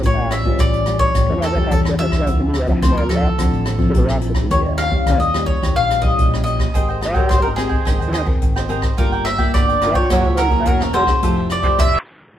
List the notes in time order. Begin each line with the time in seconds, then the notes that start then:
0.03 A1 A2 G3 C#4 F4 C#5, kick, closed hi-hat
0.31 E5, cross-stick, closed hi-hat
0.44 G3 C#4 F4, kick
0.59 A1 E3 D5, kick, cross-stick, closed hi-hat
0.74 closed hi-hat
0.86 G3 C#4 F4, cross-stick, closed hi-hat
0.99 C#5, kick
1.14 A1 A2 G3 C#4 F4, kick, cross-stick, closed hi-hat
1.29 E2
1.42 A4, cross-stick, closed hi-hat
1.55 G3 C#4 F4, kick
1.71 E2 E3 A4, kick, closed hi-hat
1.85 cross-stick
1.98 G3 C#4 F4 E5, closed hi-hat
2.11 kick, cross-stick
2.26 D2 D3 F3 C4 E4, kick, closed hi-hat
2.54 cross-stick, closed hi-hat
2.66 F3 C4 E4, kick, closed hi-hat
2.82 D2 A2 C5, kick, cross-stick, closed hi-hat
2.98 A#4
3.09 F3 C4 E4 A4, cross-stick, closed hi-hat
3.23 kick
3.38 D2 D3 F3 C4 E4, kick, cross-stick, closed hi-hat
3.52 A1, closed hi-hat
3.65 cross-stick, closed hi-hat
3.78 F3 C4 E4, kick
3.94 A#1 A2, kick, closed hi-hat
4.08 cross-stick
4.21 F3 C4 E4, closed hi-hat
4.35 kick, cross-stick
4.50 D#2 D#3 G3 C#4 E4 C#5, kick, closed hi-hat
4.77 F5, cross-stick, closed hi-hat
4.91 G3 C#4 E4, kick
5.06 D#2 A#2, kick, cross-stick, closed hi-hat
5.20 D#5, closed hi-hat
5.34 G3 C#4 E4, cross-stick, closed hi-hat
5.46 C#5, kick
5.62 D#2 D#3 G3 C#4 E4, kick, cross-stick, closed hi-hat
5.76 A#1 F5
5.90 cross-stick, closed hi-hat
6.02 G3 C#4 E4 D#5, kick
6.18 A#1 A#2, kick, closed hi-hat
6.33 cross-stick
6.44 G3 C#4 E4 D#5, closed hi-hat
6.59 kick, cross-stick
6.74 G#1 G#3 C4 G4 G#4 A#4 C5 D#5 G5, kick, closed hi-hat
6.88 C5 D#5 G5
7.01 muted cavaquinho stroke, cross-stick, closed hi-hat
7.14 C4 G4 A#4 C5 D#5 G5, kick, closed hi-hat
7.29 G#1 D#3 C5, kick, cross-stick, closed hi-hat
7.42 A#4 C5 D#5 G5
7.56 C4 G4 G#4 A#4 C5 D#5 G5, cross-stick, closed hi-hat
7.69 C5 D#5 G5, kick
7.85 G#1 G#3 C4 G#4 A#4 C5 D#5 G5, kick, cross-stick, closed hi-hat
8.00 D#2 C5 D#5 G5, closed hi-hat
8.13 G#4 C5 D#5 G5, cross-stick, closed hi-hat
8.26 C4 A#4, muted cavaquinho stroke, kick
8.42 G#1 D#3, kick, closed hi-hat
8.56 C5 D#5 G5, cross-stick
8.68 C4 G4 G#4 A#4 C5 D#5 G5, closed hi-hat
8.82 C5 D#5 G5, kick, cross-stick
8.97 G1 G3 A#3 F4 A4 A#4 D5 G5, kick, closed hi-hat
9.12 A#4 D5 G5
9.25 E5, muted cavaquinho stroke, cross-stick, closed hi-hat
9.38 A#3 F4 A4 A#4 D5 G5, kick
9.54 G1 D3 D5, kick, cross-stick, closed hi-hat
9.69 A#4 D5 G5, closed hi-hat
9.81 A#3 F4 A4 A#4 D5 G5, cross-stick, closed hi-hat
9.94 A#4 C#5 D5 G5, kick
10.10 F#1 F#3 A#3 E4 F#4 G#4 A#4 C#5 E5, kick, cross-stick, closed hi-hat
10.25 C#2 A#4 C#5 E5
10.37 F#4 A#4 C#5 E5, cross-stick, closed hi-hat
10.50 A#3 E4 G#4, muted cavaquinho stroke, kick
10.65 E1 C#3 A#4, kick, closed hi-hat
10.81 A#4 C#5 E5, cross-stick
10.93 A#3 E4 F#4 G#4 A#4 C5 C#5 E5, closed hi-hat
11.07 A#4 C#5 E5, kick, cross-stick
11.22 F1 F3 A3 E4 F4 G4 A4 C5 E5, kick, closed hi-hat
11.36 A4 C5 E5
11.49 D5, muted cavaquinho stroke, cross-stick, closed hi-hat
11.62 A3 E4 G4 A4 C5 E5, kick, closed hi-hat
11.78 F1 C3 E5, kick, cross-stick, closed hi-hat
11.93 A4 C5 E5